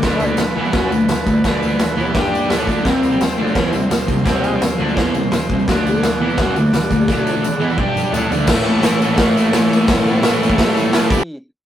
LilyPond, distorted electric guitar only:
\new Staff \with { instrumentName = "Distorted electric guitar" } { \time 4/4 \key d \mixolydian \tempo 4 = 170 <d a d'>4 r8 <e b e'>8 <fis cis' fis'>8 <d a>8 r8 <d a>8 | <d a d'>4 r8 <e b e'>8 <g d' g'>4 <a e' a'>8 <d a d'>8 | <c g c'>4 r8 <d a d'>8 <e b e'>8 <c g>8 r8 <c g>8 | <c g c'>4 r8 <d a d'>8 <e b e'>8 <c g>8 r8 <c g>8 |
<d a d'>4 r8 <e b e'>8 <fis cis' fis'>8 <d a>8 r8 <d a>8 | <d a d'>4 r8 <e b e'>8 <g d' g'>4 <a e' a'>8 <d a d'>8 | <a, e a>8 <e a>8 <a, e a>8 <a, e a>8 <a, e a>8 <e a>8 <a, e a>8 <e a>8 | <a, e a>8 <e a>8 <a, e a>8 <a, e a>8 <a, e a>8 <e a>8 <a, e a>8 <g, d g>8 | }